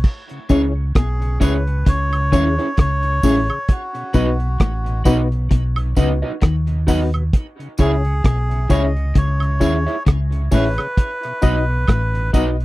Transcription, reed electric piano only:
0.50 0.71 C#4 medium
0.50 0.72 E4 medium
0.50 0.72 G#4 medium
0.50 0.72 C#5 loud
1.41 1.62 C#4 loud
1.41 1.62 E4 medium
1.41 1.63 G#4 medium
1.41 1.63 C#5 loud
2.33 2.54 C#4 medium
2.33 2.54 E4 medium
2.33 2.54 G#4 medium
2.33 2.54 C#5 loud
3.23 3.45 C#4 medium
3.23 3.45 E4 medium
3.23 3.45 G#4 medium
3.23 3.45 C#5 medium
3.50 3.57 G#4 soft
3.50 3.57 C#5 soft
4.14 4.36 B3 medium
4.14 4.36 D#4 medium
4.14 4.36 F#4 medium
4.14 4.36 B4 loud
5.05 5.27 B3 loud
5.05 5.27 D#4 medium
5.05 5.27 F#4 medium
5.05 5.27 B4 loud
5.97 6.18 B3 loud
5.97 6.18 D#4 medium
5.97 6.18 F#4 medium
5.97 6.19 B4 loud
6.88 7.09 B3 medium
6.88 7.09 D#4 medium
6.88 7.10 F#4 medium
6.88 7.10 B4 loud
7.79 8.00 C#4 medium
7.79 8.01 E4 medium
7.79 8.01 G#4 medium
7.79 8.01 C#5 loud
8.70 8.91 C#4 loud
8.70 8.92 E4 medium
8.70 8.92 G#4 medium
8.70 8.92 C#5 loud
9.60 9.82 C#4 medium
9.60 9.82 E4 medium
9.60 9.82 G#4 medium
9.60 9.83 C#5 medium
10.51 10.73 C#4 medium
10.51 10.73 E4 medium
10.51 10.74 G#4 medium
10.51 10.74 C#5 medium
10.78 10.86 G#4 soft
10.78 10.86 C#5 soft
11.42 11.64 D#4 medium
11.42 11.64 F#4 medium
11.42 11.64 B4 medium
11.42 11.64 D#5 loud
12.33 12.55 D#4 medium
12.33 12.55 F#4 medium
12.33 12.55 B4 medium
12.33 12.56 D#5 loud

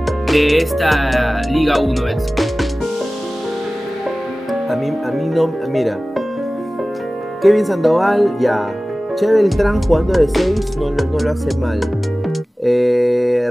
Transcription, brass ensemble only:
0.00 1.11 C#3 medium
0.00 2.63 G#3 medium
0.00 2.63 A#3 medium
0.00 1.11 F4 medium
1.12 2.63 C#3 medium
2.80 4.46 F2 medium
2.80 4.46 C3 medium
2.80 4.46 G#3 medium
2.80 6.13 G5 medium
4.48 6.14 D#2 medium
4.48 6.14 D#3 medium
4.48 6.14 C#4 medium
6.16 7.82 C#2 medium
6.16 7.82 C#3 medium
6.16 7.82 A#3 medium
6.16 7.82 F4 medium
7.84 9.50 A#2 medium
7.84 9.50 F3 medium
7.84 9.50 C#4 medium
7.84 9.50 G#4 medium

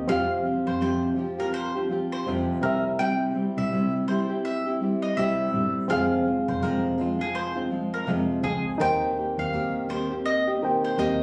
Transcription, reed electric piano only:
0.08 2.58 C4 medium
0.08 2.59 G4 medium
0.12 2.61 F5 medium
2.61 5.49 C4 medium
2.61 5.50 G4 medium
2.65 5.51 E5 medium
5.88 8.76 C4 medium
5.88 8.77 G#4 medium
5.93 8.78 F5 medium
8.78 10.58 D#4 medium
8.78 10.59 A#4 medium
8.78 10.59 C5 medium
8.83 10.60 G5 medium
10.62 11.22 D#4 medium
10.62 11.22 A#4 soft
10.62 11.22 C5 soft
10.62 11.22 G5 medium

